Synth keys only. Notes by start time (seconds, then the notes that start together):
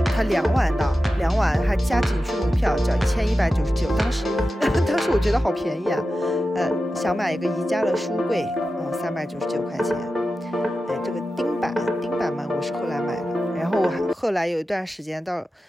Already playing: E4 F4 C5 D5
0.31 E4 F4 C5 D5
0.70 E4 F4 C5 D5
1.05 E4 F4 C5 D5
1.54 F4 A4 A#4 D5
1.92 F4 A4 A#4 D5
2.28 F4 A4 A#4 D5
2.66 F4 A4 A#4 D5
3.02 F4 A4 A#4 C5
3.51 E4 G4 A4 C5
3.89 E4 G4 A4 C5
4.25 E4 G4 A4 C5
4.63 E4 G4 A4 C5
4.99 E4 G4 A4 C5
5.48 E4 F4 C5 D5
5.86 E4 F4 C5 D5
6.22 E4 F4 C5 D5
6.60 E4 F4 C5 D5
6.96 E4 F4 C5 D5
7.45 E4 F4 C5 D5
7.83 E4 F4 C5 D5
8.18 E4 F4 C5 D5
8.56 E4 F4 C5 D5
8.92 E4 F4 C5 D5
9.41 F4 A4 A#4 D5
9.79 F4 A4 A#4 D5
10.15 F4 A4 A#4 D5
10.53 F4 A4 A#4 D5
10.89 F4 A4 A#4 C5
11.38 F4 A4 A#4 D5
11.76 F4 A4 A#4 D5
12.12 F4 A4 A#4 D5
12.50 F4 A4 A#4 D5
12.74 F4 A4 A#4 F5
12.99 F4 A4 A#4 F5
13.35 E4 F4 C5 D5
13.73 E4 F4 C5 D5
14.09 E4 F4 C5 D5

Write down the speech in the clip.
它两晚的，两晚还加景区门票，叫一千一百九十九。当时当时我觉得好便宜啊，呃，想买一个宜家的书柜啊，三百九十九块钱。哎，这个钉板，钉板嘛，我是后来买了。然后我还后来有一段时间，到